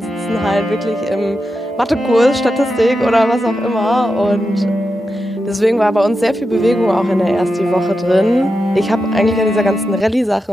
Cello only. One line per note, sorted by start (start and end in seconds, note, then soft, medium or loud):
0.00 1.56 F3 medium
1.94 2.71 C4 medium
2.69 3.47 B3 medium
3.46 4.24 A3 medium
4.23 5.09 G3 medium
6.54 6.93 F3 medium
6.91 7.21 G3 medium
7.21 7.30 G3 medium
7.29 8.03 F3 medium
8.04 8.43 F3 medium
8.42 8.82 G3 medium
8.80 10.00 A3 medium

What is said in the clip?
sitzen halt wirklich im Mathekurs, Statistik oder was auch immer und Deswegen war bei uns sehr viel Bewegung auch in der ersten Woche drin. Ich habe eigentlich an dieser ganzen Rallye-Sache